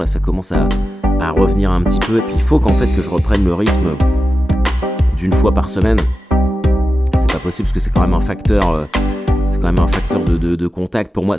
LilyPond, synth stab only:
\new Staff \with { instrumentName = "Synth stab" } { \time 4/4 \key c \minor \tempo 4 = 91 r8. <g b d' g'>8. <g b d' g'>8 <g b d' g'>16 r8 <g b d' g'>16 r16 <g b d' g'>16 r8 | <g c' ees' g'>4. <g c' ees' g'>8 <g c' ees' g'>8. <g c' ees' g'>16 r16 <g c' ees' g'>16 r8 | <g c' ees' g'>4. <g c' ees' g'>8 <g c' ees' g'>8. <g c' ees' g'>16 r4 | <g b d' g'>4. <g b d' g'>8 <g b d' g'>8. <g b d' g'>16 r16 <g b d' g'>16 r8 | }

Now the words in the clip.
Là, ça commence à, à revenir un petit peu. Et puis, il faut qu'en fait que je reprenne le rythme d'une fois par semaine. C'est pas possible parce que c'est quand même un facteur c'est quand même un facteur de, de, contact pour moi.